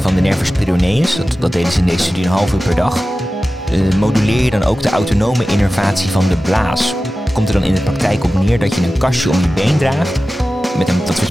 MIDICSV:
0, 0, Header, 1, 5, 480
1, 0, Start_track
1, 0, Key_signature, 4, "minor"
1, 0, Tempo, 480000
1, 558, Time_signature, 4, 2, 24, 8
1, 11297, End_track
2, 0, Start_track
2, 0, Title_t, "Ambient pad"
2, 0, Program_c, 0, 92
2, 0, Note_on_c, 0, 61, 76
2, 0, Note_on_c, 0, 68, 69
2, 0, Note_on_c, 0, 71, 74
2, 0, Note_on_c, 0, 76, 83
2, 543, Note_off_c, 0, 76, 0
2, 567, Note_on_c, 0, 80, 89
2, 4388, Note_off_c, 0, 80, 0
2, 4395, Note_on_c, 0, 76, 89
2, 8223, Note_off_c, 0, 76, 0
2, 8241, Note_on_c, 0, 73, 88
2, 11297, Note_off_c, 0, 61, 0
2, 11297, Note_off_c, 0, 68, 0
2, 11297, Note_off_c, 0, 71, 0
2, 11297, Note_off_c, 0, 73, 0
2, 11297, End_track
3, 0, Start_track
3, 0, Title_t, "Tonewheel organ"
3, 0, Program_c, 1, 16
3, 198, Note_on_c, 1, 49, 100
3, 545, Note_off_c, 1, 49, 0
3, 559, Note_on_c, 1, 49, 82
3, 622, Note_off_c, 1, 49, 0
3, 676, Note_on_c, 1, 61, 72
3, 739, Note_off_c, 1, 61, 0
3, 924, Note_on_c, 1, 49, 78
3, 1023, Note_off_c, 1, 49, 0
3, 1158, Note_on_c, 1, 52, 101
3, 1270, Note_off_c, 1, 52, 0
3, 1277, Note_on_c, 1, 47, 75
3, 1341, Note_off_c, 1, 47, 0
3, 1397, Note_on_c, 1, 47, 96
3, 1510, Note_off_c, 1, 47, 0
3, 1638, Note_on_c, 1, 61, 78
3, 1700, Note_off_c, 1, 61, 0
3, 1992, Note_on_c, 1, 52, 102
3, 2101, Note_off_c, 1, 52, 0
3, 2714, Note_on_c, 1, 59, 99
3, 3184, Note_off_c, 1, 59, 0
3, 3196, Note_on_c, 1, 47, 71
3, 3260, Note_off_c, 1, 47, 0
3, 3322, Note_on_c, 1, 56, 71
3, 3422, Note_off_c, 1, 56, 0
3, 3675, Note_on_c, 1, 52, 69
3, 3740, Note_off_c, 1, 52, 0
3, 3798, Note_on_c, 1, 49, 94
3, 3860, Note_off_c, 1, 49, 0
3, 4038, Note_on_c, 1, 49, 95
3, 4384, Note_off_c, 1, 49, 0
3, 4396, Note_on_c, 1, 49, 77
3, 4460, Note_off_c, 1, 49, 0
3, 4522, Note_on_c, 1, 61, 78
3, 4581, Note_off_c, 1, 61, 0
3, 4757, Note_on_c, 1, 49, 73
3, 4859, Note_off_c, 1, 49, 0
3, 5002, Note_on_c, 1, 52, 99
3, 5113, Note_off_c, 1, 52, 0
3, 5118, Note_on_c, 1, 47, 70
3, 5181, Note_off_c, 1, 47, 0
3, 5240, Note_on_c, 1, 47, 100
3, 5352, Note_off_c, 1, 47, 0
3, 5482, Note_on_c, 1, 61, 79
3, 5542, Note_off_c, 1, 61, 0
3, 5836, Note_on_c, 1, 52, 98
3, 5942, Note_off_c, 1, 52, 0
3, 6554, Note_on_c, 1, 59, 102
3, 7024, Note_off_c, 1, 59, 0
3, 7034, Note_on_c, 1, 47, 73
3, 7100, Note_off_c, 1, 47, 0
3, 7160, Note_on_c, 1, 56, 71
3, 7261, Note_off_c, 1, 56, 0
3, 7516, Note_on_c, 1, 52, 75
3, 7580, Note_off_c, 1, 52, 0
3, 7635, Note_on_c, 1, 49, 98
3, 7698, Note_off_c, 1, 49, 0
3, 7872, Note_on_c, 1, 49, 99
3, 8222, Note_off_c, 1, 49, 0
3, 8237, Note_on_c, 1, 49, 85
3, 8301, Note_off_c, 1, 49, 0
3, 8359, Note_on_c, 1, 61, 75
3, 8420, Note_off_c, 1, 61, 0
3, 8596, Note_on_c, 1, 49, 77
3, 8699, Note_off_c, 1, 49, 0
3, 8838, Note_on_c, 1, 52, 103
3, 8950, Note_off_c, 1, 52, 0
3, 8959, Note_on_c, 1, 47, 74
3, 9022, Note_off_c, 1, 47, 0
3, 9081, Note_on_c, 1, 47, 97
3, 9192, Note_off_c, 1, 47, 0
3, 9322, Note_on_c, 1, 61, 81
3, 9382, Note_off_c, 1, 61, 0
3, 9674, Note_on_c, 1, 52, 98
3, 9782, Note_off_c, 1, 52, 0
3, 10394, Note_on_c, 1, 59, 106
3, 10865, Note_off_c, 1, 59, 0
3, 10876, Note_on_c, 1, 47, 71
3, 10940, Note_off_c, 1, 47, 0
3, 10998, Note_on_c, 1, 56, 79
3, 11100, Note_off_c, 1, 56, 0
3, 11297, End_track
4, 0, Start_track
4, 0, Title_t, "Picked electric bass"
4, 0, Program_c, 2, 34
4, 0, Note_on_c, 2, 37, 93
4, 257, Note_off_c, 2, 37, 0
4, 318, Note_on_c, 2, 40, 90
4, 481, Note_off_c, 2, 40, 0
4, 552, Note_on_c, 2, 37, 102
4, 638, Note_off_c, 2, 37, 0
4, 1758, Note_on_c, 2, 42, 94
4, 2417, Note_off_c, 2, 42, 0
4, 2478, Note_on_c, 2, 37, 95
4, 2561, Note_off_c, 2, 37, 0
4, 3800, Note_on_c, 2, 37, 87
4, 3907, Note_off_c, 2, 37, 0
4, 3913, Note_on_c, 2, 32, 78
4, 4079, Note_off_c, 2, 32, 0
4, 4154, Note_on_c, 2, 32, 82
4, 4239, Note_off_c, 2, 32, 0
4, 4278, Note_on_c, 2, 40, 91
4, 4358, Note_off_c, 2, 40, 0
4, 4390, Note_on_c, 2, 37, 94
4, 4477, Note_off_c, 2, 37, 0
4, 5591, Note_on_c, 2, 42, 90
4, 6253, Note_off_c, 2, 42, 0
4, 6318, Note_on_c, 2, 37, 101
4, 6401, Note_off_c, 2, 37, 0
4, 7646, Note_on_c, 2, 37, 88
4, 7939, Note_off_c, 2, 37, 0
4, 8002, Note_on_c, 2, 40, 95
4, 8163, Note_off_c, 2, 40, 0
4, 8240, Note_on_c, 2, 37, 97
4, 8322, Note_off_c, 2, 37, 0
4, 9440, Note_on_c, 2, 42, 96
4, 10098, Note_off_c, 2, 42, 0
4, 10159, Note_on_c, 2, 37, 105
4, 10241, Note_off_c, 2, 37, 0
4, 11297, End_track
5, 0, Start_track
5, 0, Title_t, "Drums"
5, 78, Note_on_c, 9, 51, 86
5, 178, Note_off_c, 9, 51, 0
5, 315, Note_on_c, 9, 38, 104
5, 316, Note_on_c, 9, 51, 63
5, 415, Note_off_c, 9, 38, 0
5, 416, Note_off_c, 9, 51, 0
5, 549, Note_on_c, 9, 36, 93
5, 552, Note_on_c, 9, 51, 77
5, 649, Note_off_c, 9, 36, 0
5, 652, Note_off_c, 9, 51, 0
5, 793, Note_on_c, 9, 51, 69
5, 796, Note_on_c, 9, 36, 98
5, 893, Note_off_c, 9, 51, 0
5, 896, Note_off_c, 9, 36, 0
5, 1038, Note_on_c, 9, 51, 79
5, 1040, Note_on_c, 9, 38, 105
5, 1138, Note_off_c, 9, 51, 0
5, 1140, Note_off_c, 9, 38, 0
5, 1275, Note_on_c, 9, 36, 85
5, 1278, Note_on_c, 9, 51, 62
5, 1375, Note_off_c, 9, 36, 0
5, 1378, Note_off_c, 9, 51, 0
5, 1524, Note_on_c, 9, 51, 88
5, 1624, Note_off_c, 9, 51, 0
5, 1641, Note_on_c, 9, 38, 57
5, 1741, Note_off_c, 9, 38, 0
5, 1758, Note_on_c, 9, 36, 100
5, 1762, Note_on_c, 9, 51, 63
5, 1858, Note_off_c, 9, 36, 0
5, 1862, Note_off_c, 9, 51, 0
5, 1888, Note_on_c, 9, 38, 42
5, 1988, Note_off_c, 9, 38, 0
5, 1998, Note_on_c, 9, 51, 78
5, 2007, Note_on_c, 9, 38, 119
5, 2098, Note_off_c, 9, 51, 0
5, 2107, Note_off_c, 9, 38, 0
5, 2124, Note_on_c, 9, 51, 45
5, 2224, Note_off_c, 9, 51, 0
5, 2236, Note_on_c, 9, 51, 75
5, 2336, Note_off_c, 9, 51, 0
5, 2361, Note_on_c, 9, 38, 35
5, 2461, Note_off_c, 9, 38, 0
5, 2477, Note_on_c, 9, 51, 81
5, 2478, Note_on_c, 9, 36, 106
5, 2577, Note_off_c, 9, 51, 0
5, 2578, Note_off_c, 9, 36, 0
5, 2597, Note_on_c, 9, 38, 56
5, 2697, Note_off_c, 9, 38, 0
5, 2716, Note_on_c, 9, 51, 74
5, 2724, Note_on_c, 9, 36, 87
5, 2816, Note_off_c, 9, 51, 0
5, 2824, Note_off_c, 9, 36, 0
5, 2956, Note_on_c, 9, 51, 82
5, 2961, Note_on_c, 9, 38, 109
5, 3056, Note_off_c, 9, 51, 0
5, 3061, Note_off_c, 9, 38, 0
5, 3188, Note_on_c, 9, 51, 61
5, 3288, Note_off_c, 9, 51, 0
5, 3431, Note_on_c, 9, 36, 122
5, 3442, Note_on_c, 9, 51, 90
5, 3531, Note_off_c, 9, 36, 0
5, 3542, Note_off_c, 9, 51, 0
5, 3674, Note_on_c, 9, 51, 69
5, 3675, Note_on_c, 9, 36, 88
5, 3774, Note_off_c, 9, 51, 0
5, 3775, Note_off_c, 9, 36, 0
5, 3913, Note_on_c, 9, 51, 80
5, 4013, Note_off_c, 9, 51, 0
5, 4155, Note_on_c, 9, 38, 121
5, 4161, Note_on_c, 9, 51, 75
5, 4255, Note_off_c, 9, 38, 0
5, 4261, Note_off_c, 9, 51, 0
5, 4389, Note_on_c, 9, 36, 93
5, 4389, Note_on_c, 9, 51, 77
5, 4489, Note_off_c, 9, 36, 0
5, 4489, Note_off_c, 9, 51, 0
5, 4629, Note_on_c, 9, 51, 72
5, 4633, Note_on_c, 9, 36, 90
5, 4729, Note_off_c, 9, 51, 0
5, 4733, Note_off_c, 9, 36, 0
5, 4866, Note_on_c, 9, 51, 91
5, 4869, Note_on_c, 9, 38, 104
5, 4966, Note_off_c, 9, 51, 0
5, 4969, Note_off_c, 9, 38, 0
5, 5116, Note_on_c, 9, 51, 75
5, 5119, Note_on_c, 9, 36, 94
5, 5216, Note_off_c, 9, 51, 0
5, 5219, Note_off_c, 9, 36, 0
5, 5350, Note_on_c, 9, 51, 94
5, 5450, Note_off_c, 9, 51, 0
5, 5478, Note_on_c, 9, 38, 55
5, 5578, Note_off_c, 9, 38, 0
5, 5592, Note_on_c, 9, 36, 84
5, 5594, Note_on_c, 9, 51, 60
5, 5692, Note_off_c, 9, 36, 0
5, 5694, Note_off_c, 9, 51, 0
5, 5718, Note_on_c, 9, 38, 37
5, 5818, Note_off_c, 9, 38, 0
5, 5832, Note_on_c, 9, 51, 79
5, 5834, Note_on_c, 9, 38, 114
5, 5932, Note_off_c, 9, 51, 0
5, 5934, Note_off_c, 9, 38, 0
5, 5960, Note_on_c, 9, 51, 39
5, 6060, Note_off_c, 9, 51, 0
5, 6075, Note_on_c, 9, 51, 73
5, 6175, Note_off_c, 9, 51, 0
5, 6200, Note_on_c, 9, 38, 36
5, 6300, Note_off_c, 9, 38, 0
5, 6316, Note_on_c, 9, 36, 108
5, 6327, Note_on_c, 9, 51, 81
5, 6416, Note_off_c, 9, 36, 0
5, 6427, Note_off_c, 9, 51, 0
5, 6444, Note_on_c, 9, 38, 54
5, 6544, Note_off_c, 9, 38, 0
5, 6554, Note_on_c, 9, 51, 65
5, 6565, Note_on_c, 9, 36, 96
5, 6654, Note_off_c, 9, 51, 0
5, 6665, Note_off_c, 9, 36, 0
5, 6799, Note_on_c, 9, 51, 85
5, 6804, Note_on_c, 9, 38, 105
5, 6899, Note_off_c, 9, 51, 0
5, 6904, Note_off_c, 9, 38, 0
5, 7048, Note_on_c, 9, 51, 64
5, 7148, Note_off_c, 9, 51, 0
5, 7271, Note_on_c, 9, 36, 112
5, 7291, Note_on_c, 9, 51, 95
5, 7371, Note_off_c, 9, 36, 0
5, 7391, Note_off_c, 9, 51, 0
5, 7523, Note_on_c, 9, 36, 85
5, 7526, Note_on_c, 9, 51, 70
5, 7623, Note_off_c, 9, 36, 0
5, 7626, Note_off_c, 9, 51, 0
5, 7762, Note_on_c, 9, 51, 83
5, 7862, Note_off_c, 9, 51, 0
5, 7994, Note_on_c, 9, 51, 67
5, 8009, Note_on_c, 9, 38, 111
5, 8094, Note_off_c, 9, 51, 0
5, 8109, Note_off_c, 9, 38, 0
5, 8239, Note_on_c, 9, 36, 95
5, 8245, Note_on_c, 9, 51, 87
5, 8339, Note_off_c, 9, 36, 0
5, 8345, Note_off_c, 9, 51, 0
5, 8475, Note_on_c, 9, 36, 97
5, 8480, Note_on_c, 9, 51, 63
5, 8575, Note_off_c, 9, 36, 0
5, 8580, Note_off_c, 9, 51, 0
5, 8720, Note_on_c, 9, 38, 103
5, 8720, Note_on_c, 9, 51, 95
5, 8820, Note_off_c, 9, 38, 0
5, 8820, Note_off_c, 9, 51, 0
5, 8955, Note_on_c, 9, 36, 93
5, 8959, Note_on_c, 9, 51, 66
5, 9055, Note_off_c, 9, 36, 0
5, 9059, Note_off_c, 9, 51, 0
5, 9197, Note_on_c, 9, 51, 81
5, 9297, Note_off_c, 9, 51, 0
5, 9322, Note_on_c, 9, 38, 60
5, 9422, Note_off_c, 9, 38, 0
5, 9434, Note_on_c, 9, 51, 67
5, 9439, Note_on_c, 9, 36, 93
5, 9534, Note_off_c, 9, 51, 0
5, 9539, Note_off_c, 9, 36, 0
5, 9565, Note_on_c, 9, 38, 42
5, 9665, Note_off_c, 9, 38, 0
5, 9667, Note_on_c, 9, 38, 102
5, 9673, Note_on_c, 9, 51, 79
5, 9767, Note_off_c, 9, 38, 0
5, 9773, Note_off_c, 9, 51, 0
5, 9809, Note_on_c, 9, 51, 37
5, 9909, Note_off_c, 9, 51, 0
5, 9918, Note_on_c, 9, 51, 74
5, 10018, Note_off_c, 9, 51, 0
5, 10042, Note_on_c, 9, 38, 36
5, 10142, Note_off_c, 9, 38, 0
5, 10154, Note_on_c, 9, 51, 80
5, 10160, Note_on_c, 9, 36, 99
5, 10254, Note_off_c, 9, 51, 0
5, 10260, Note_off_c, 9, 36, 0
5, 10282, Note_on_c, 9, 38, 50
5, 10382, Note_off_c, 9, 38, 0
5, 10397, Note_on_c, 9, 51, 63
5, 10401, Note_on_c, 9, 36, 105
5, 10497, Note_off_c, 9, 51, 0
5, 10501, Note_off_c, 9, 36, 0
5, 10641, Note_on_c, 9, 38, 123
5, 10643, Note_on_c, 9, 51, 90
5, 10741, Note_off_c, 9, 38, 0
5, 10743, Note_off_c, 9, 51, 0
5, 10879, Note_on_c, 9, 51, 73
5, 10883, Note_on_c, 9, 38, 99
5, 10979, Note_off_c, 9, 51, 0
5, 10983, Note_off_c, 9, 38, 0
5, 11109, Note_on_c, 9, 38, 88
5, 11122, Note_on_c, 9, 51, 65
5, 11174, Note_off_c, 9, 51, 0
5, 11174, Note_on_c, 9, 51, 73
5, 11182, Note_off_c, 9, 38, 0
5, 11182, Note_on_c, 9, 38, 92
5, 11233, Note_off_c, 9, 51, 0
5, 11233, Note_on_c, 9, 51, 74
5, 11240, Note_off_c, 9, 38, 0
5, 11240, Note_on_c, 9, 38, 92
5, 11297, Note_off_c, 9, 38, 0
5, 11297, Note_off_c, 9, 51, 0
5, 11297, End_track
0, 0, End_of_file